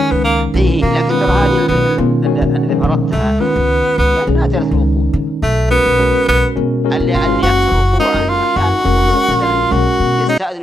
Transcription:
0.00 0.53 D#3 medium
0.00 0.53 G#3 medium
0.00 0.13 C#4 medium
0.00 0.54 C#4 medium
0.00 0.55 D#4 medium
0.11 0.48 C#2 medium
0.11 0.24 B3 medium
0.24 0.42 A#3 medium
0.54 0.67 B1 medium
0.54 1.08 D#3 medium
0.54 1.08 G#3 medium
0.54 1.08 C#4 medium
0.54 1.08 F4 medium
0.82 1.20 B2 medium
0.82 1.11 A#3 medium
1.10 1.38 D#3 medium
1.10 1.39 G#3 medium
1.10 1.67 B3 medium
1.10 1.39 C#4 medium
1.10 1.39 F4 medium
1.27 1.51 B1 medium
1.40 1.94 D#3 medium
1.40 1.94 G#3 medium
1.40 1.95 C#4 medium
1.40 1.95 F4 medium
1.68 1.82 B1 medium
1.68 1.95 B3 medium
1.96 2.35 B2 medium
1.96 2.24 D#3 medium
1.96 2.24 G#3 medium
1.96 2.24 C#4 medium
1.96 2.25 F4 medium
2.25 2.66 D#3 medium
2.25 2.67 G#3 medium
2.25 2.67 C#4 medium
2.25 2.67 F#4 medium
2.42 2.78 B2 medium
2.55 3.09 F#5 medium
2.69 3.12 D#3 medium
2.69 3.12 F3 loud
2.69 3.12 G#3 medium
2.69 3.12 C#4 medium
2.83 2.96 B2 medium
2.99 muted upright bass stroke soft
3.12 3.37 C#2 medium
3.12 3.42 A3 medium
3.40 4.21 D#3 medium
3.40 4.21 G#3 medium
3.40 3.98 B3 medium
3.40 4.21 C#4 medium
3.40 4.21 F4 medium
3.56 3.80 C#2 medium
3.98 4.11 C#2 medium
3.98 4.25 B3 medium
4.26 4.52 B1 medium
4.26 4.53 D#3 medium
4.26 4.54 G#3 medium
4.26 4.54 C#4 medium
4.26 4.54 G#4 medium
4.56 5.42 D#3 medium
4.56 5.42 G#3 medium
4.56 5.42 C#4 medium
4.56 5.43 D#4 loud
4.71 5.07 C#2 medium
5.13 5.26 C#3 medium
5.42 5.79 B1 medium
5.42 5.69 A3 medium
5.70 5.97 G#3 medium
5.70 6.24 B3 medium
5.70 5.97 C#4 medium
5.70 5.98 F#4 medium
5.70 5.98 A#4 medium
5.86 6.10 B1 medium
5.99 6.53 G#3 medium
5.99 6.53 C#4 medium
5.99 6.53 F#4 medium
5.99 6.53 A#4 medium
6.28 6.41 B1 loud
6.28 6.45 B3 medium
6.56 6.94 B2 medium
6.56 6.83 G#3 medium
6.56 6.83 C#4 medium
6.56 6.83 F#4 medium
6.56 6.83 A#4 medium
6.85 7.25 G#3 medium
6.85 7.25 C#4 medium
6.85 7.26 F#4 medium
6.85 7.26 A#4 loud
7.00 7.12 B2 medium
7.14 7.40 G#1 medium
7.14 7.41 F4 medium
7.27 7.70 G#3 medium
7.27 7.70 C#4 medium
7.27 7.70 F#4 medium
7.27 7.71 B4 medium
7.43 7.71 F#1 medium
7.43 7.96 F#4 loud
7.72 7.96 F#1 medium
7.99 8.80 G#3 medium
7.99 8.80 C#4 medium
7.99 8.31 D#4 medium
7.99 8.80 F#4 medium
7.99 8.80 A#4 medium
8.14 8.39 F#1 medium
8.29 8.58 F4 medium
8.56 8.69 F#1 medium
8.56 9.44 F#4 loud
8.84 9.10 F1 medium
8.84 9.12 G#3 medium
8.84 9.12 C#4 medium
8.84 9.12 F#4 medium
8.84 9.12 A#4 medium
9.13 9.69 G#3 medium
9.13 9.70 C#4 medium
9.13 9.70 F#4 medium
9.13 9.71 A#4 medium
9.28 9.65 A#1 medium
9.43 9.73 F4 medium
9.71 9.84 B1 medium
9.71 10.25 G#3 medium
9.71 10.25 C#4 medium
9.71 10.25 F#4 medium
9.71 10.28 F#4 loud
9.71 10.25 A#4 medium
10.00 10.37 B2 medium
10.27 10.38 G#3 medium
10.27 10.38 C#4 medium
10.27 10.38 D#4 medium
10.27 10.38 F#4 medium
10.27 10.38 C#5 medium

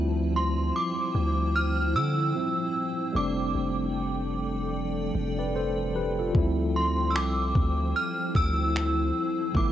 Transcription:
0.00 0.72 D2 loud
0.00 2.30 F3 medium
0.00 3.11 F3 medium
0.00 2.31 G3 medium
0.00 2.32 C4 medium
0.00 2.33 E4 medium
0.00 3.11 E4 medium
0.00 3.11 C5 medium
0.00 9.51 G5 medium
0.36 0.77 C6 medium
0.76 1.58 D6 medium
1.15 1.96 D2 loud
1.56 1.96 F6 loud
1.95 2.33 D3 loud
1.95 3.19 E6 loud
2.34 3.14 F3 soft
2.34 3.11 G3 soft
2.34 3.15 C4 soft
2.34 3.16 E4 medium
3.13 3.53 F1 loud
3.13 9.72 F3 medium
3.13 5.10 G3 medium
3.13 5.11 A3 medium
3.13 5.12 C4 medium
3.13 6.32 A4 medium
3.13 6.32 D5 medium
3.13 4.72 D6 medium
3.18 5.13 D4 medium
3.55 5.11 F1 loud
5.15 6.31 F1 loud
5.39 5.55 B4 soft
5.39 5.54 D5 medium
5.56 5.94 A4 medium
5.56 5.93 C5 medium
5.96 6.18 G4 medium
5.96 6.17 B4 medium
6.19 6.57 F4 medium
6.19 6.56 A4 medium
6.33 7.16 D2 loud
6.33 9.50 F3 medium
6.33 9.51 G3 medium
6.33 9.52 C4 medium
6.33 9.72 E4 medium
6.33 9.52 C5 medium
6.33 kick loud
6.38 9.52 E4 medium
6.76 7.11 C6 medium
7.10 7.16 E6 medium
7.15 7.53 C2 loud
7.15 7.98 D6 medium
7.15 finger snap loud
7.55 7.93 D2 loud
7.55 kick medium
7.96 8.10 F6 loud
8.35 9.12 D2 loud
8.35 9.59 E6 loud
8.35 kick medium
8.76 finger snap loud
9.53 9.72 G1 loud
9.53 9.72 F3 medium
9.53 9.72 A3 medium
9.53 9.72 B3 medium
9.53 9.72 B4 medium
9.53 9.72 A5 medium
9.53 9.72 D6 medium
9.53 kick loud
9.58 9.72 E4 medium

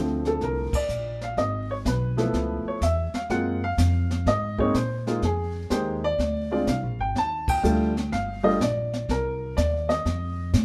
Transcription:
0.00 0.39 D2 medium
0.00 0.67 D3 medium
0.00 0.67 F3 medium
0.00 0.67 A3 medium
0.00 0.68 C4 medium
0.25 0.41 A4 medium
0.25 snare soft
0.41 0.71 C2 medium
0.41 0.75 A#4 medium
0.41 brush sweep medium
0.41 kick soft
0.41 snare soft
0.73 1.24 D5 medium
0.73 muted upright bass stroke soft
0.73 kick medium
0.73 ride medium
0.89 1.35 A#1 medium
0.89 hi-hat pedal soft
1.21 1.39 F5 medium
1.21 snare soft
1.37 1.84 G#1 medium
1.37 1.71 D#5 medium
1.37 brush sweep soft
1.37 kick soft
1.37 snare soft
1.71 1.76 C#5 medium
1.85 2.32 B1 medium
1.85 2.63 B4 medium
1.85 kick soft
1.85 snare medium
1.85 hi-hat pedal medium
2.17 2.78 F3 medium
2.17 2.79 A3 medium
2.17 2.78 B3 medium
2.17 2.79 E4 medium
2.17 snare soft
2.33 2.63 C#2 medium
2.33 brush sweep soft
2.33 kick soft
2.33 snare soft
2.65 2.82 C#5 medium
2.65 muted upright bass stroke soft
2.81 3.11 E2 medium
2.81 3.15 E5 medium
2.81 kick soft
2.81 snare medium
2.81 hi-hat pedal medium
3.14 3.31 F5 medium
3.14 muted upright bass stroke soft
3.14 snare soft
3.30 3.76 F#2 medium
3.30 3.59 G#3 medium
3.30 3.59 A#3 medium
3.30 3.59 C4 medium
3.30 3.59 F4 medium
3.30 3.63 F#5 medium
3.30 brush sweep soft
3.30 kick soft
3.30 snare soft
3.64 4.29 F5 loud
3.77 4.24 F2 medium
3.77 kick soft
3.77 snare medium
3.77 hi-hat pedal medium
4.11 snare soft
4.26 4.73 G#2 medium
4.26 4.57 D#5 medium
4.26 brush sweep medium
4.26 kick soft
4.26 snare soft
4.58 4.73 G#3 medium
4.58 4.73 A#3 medium
4.58 4.73 C4 medium
4.58 4.73 D#4 medium
4.58 4.74 C#5 medium
4.58 kick medium
4.74 5.21 A#2 medium
4.74 5.20 C5 medium
4.74 kick soft
4.74 snare medium
4.74 hi-hat pedal medium
5.07 5.21 G#3 medium
5.07 5.21 A#3 medium
5.07 5.22 D#4 medium
5.07 5.22 F4 medium
5.07 snare soft
5.22 5.69 F2 medium
5.22 5.69 G#4 medium
5.22 brush sweep medium
5.22 kick soft
5.22 snare soft
5.70 6.17 D#2 medium
5.70 6.00 G#3 medium
5.70 6.00 A#3 medium
5.70 6.00 D#4 medium
5.70 6.00 G4 medium
5.70 6.04 C5 medium
5.70 kick soft
5.70 snare medium
5.70 hi-hat pedal medium
6.04 6.51 D5 loud
6.19 6.66 D2 medium
6.19 brush sweep soft
6.19 kick soft
6.19 snare soft
6.51 6.66 G#3 medium
6.51 6.66 C4 medium
6.51 6.66 D4 medium
6.51 6.66 F4 medium
6.51 6.68 D5 medium
6.67 6.83 C2 medium
6.67 7.01 F5 medium
6.67 kick soft
6.67 snare medium
6.67 hi-hat pedal medium
6.83 6.98 A#1 medium
6.99 7.14 G#1 medium
6.99 7.16 G5 medium
7.15 7.62 D#2 medium
7.15 7.50 A5 loud
7.15 brush sweep soft
7.15 kick soft
7.15 snare soft
7.48 8.09 G5 loud
7.48 kick medium
7.48 ride medium
7.63 8.10 D2 medium
7.63 7.93 G3 medium
7.63 7.93 A3 medium
7.63 7.93 D4 medium
7.63 7.93 F4 medium
7.63 hi-hat pedal medium
7.97 snare soft
8.12 8.59 G1 medium
8.12 8.45 F5 loud
8.12 brush sweep medium
8.12 kick soft
8.12 snare soft
8.43 8.58 G3 medium
8.43 8.59 A3 medium
8.43 8.59 D4 medium
8.43 8.59 F4 medium
8.43 8.59 D#5 medium
8.60 9.07 A#1 medium
8.60 9.11 D5 medium
8.60 kick soft
8.60 snare medium
8.60 hi-hat pedal medium
8.93 snare soft
9.09 9.55 C2 medium
9.09 9.55 A#4 medium
9.09 brush sweep soft
9.09 kick soft
9.09 snare soft
9.57 10.04 D#2 medium
9.57 9.87 D5 medium
9.57 kick soft
9.57 snare medium
9.57 hi-hat pedal soft
9.89 10.49 D#5 medium
9.89 snare soft
10.05 10.52 F2 medium
10.05 brush sweep soft
10.05 kick soft
10.05 snare soft
10.53 10.65 A2 medium
10.53 kick soft
10.53 snare medium
10.53 hi-hat pedal medium

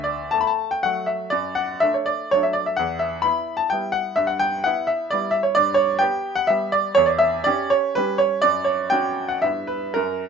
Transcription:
0.00 0.32 D2 medium
0.00 0.32 D5 medium
0.00 0.37 E5 loud
0.31 0.80 A3 medium
0.31 0.41 A5 loud
0.41 0.49 B5 medium
0.47 0.71 A5 medium
0.71 0.84 G5 medium
0.83 1.28 F#3 medium
0.83 1.28 A3 medium
0.83 1.08 F#5 loud
1.06 1.31 E5 medium
1.30 1.81 F#2 medium
1.30 1.55 D5 loud
1.55 1.81 F#5 loud
1.80 2.28 A3 medium
1.80 2.28 D4 medium
1.80 1.94 E5 loud
1.94 2.07 C#5 medium
2.06 2.31 D5 medium
2.31 2.75 F#3 soft
2.31 2.75 A3 soft
2.31 2.75 D4 medium
2.31 2.44 C#5 loud
2.43 2.55 E5 medium
2.53 2.66 D5 medium
2.66 2.78 E5 medium
2.77 3.23 E2 medium
2.77 3.00 F#5 loud
2.99 3.23 E5 medium
3.22 3.67 B3 medium
3.22 3.67 E4 medium
3.22 3.58 B5 loud
3.57 3.70 A5 medium
3.70 4.13 G3 soft
3.70 4.13 B3 soft
3.70 4.14 E4 medium
3.70 3.94 G5 loud
3.92 4.16 F#5 loud
4.16 4.63 G2 medium
4.16 4.28 E5 loud
4.27 4.39 F#5 medium
4.39 4.64 G5 loud
4.64 5.08 B3 medium
4.64 5.08 E4 medium
4.64 4.88 F#5 loud
4.87 5.11 E5 loud
5.11 5.52 G3 medium
5.11 5.52 B3 soft
5.11 5.53 E4 medium
5.11 5.33 D5 loud
5.31 5.43 E5 loud
5.43 5.55 C#5 medium
5.55 6.00 G2 medium
5.55 5.77 D5 loud
5.74 6.00 C#5 loud
5.99 6.46 B3 medium
5.99 6.46 G4 medium
5.99 6.37 G5 loud
6.36 6.49 F#5 loud
6.47 6.93 G3 medium
6.47 6.94 B3 medium
6.47 6.94 G4 medium
6.47 6.73 E5 loud
6.72 6.96 D5 loud
6.95 7.45 E2 medium
6.95 7.08 C#5 loud
7.06 7.19 D5 medium
7.19 7.45 E5 loud
7.44 7.92 C#4 medium
7.44 7.92 G4 medium
7.44 7.71 D5 loud
7.70 7.95 C#5 loud
7.95 8.39 G3 medium
7.95 8.39 C#4 medium
7.95 8.39 G4 medium
7.95 8.19 B4 loud
8.18 8.42 C#5 loud
8.42 8.91 F#2 medium
8.42 8.66 D5 loud
8.64 8.91 C#5 medium
8.90 9.39 C#4 medium
8.90 9.39 F#4 medium
8.90 9.29 G5 loud
9.29 9.42 F#5 medium
9.42 9.94 G2 medium
9.42 9.92 B3 medium
9.42 9.92 E4 soft
9.42 9.68 E5 loud
9.67 9.95 B4 medium
9.94 10.29 F#2 medium
9.94 10.29 A#4 medium

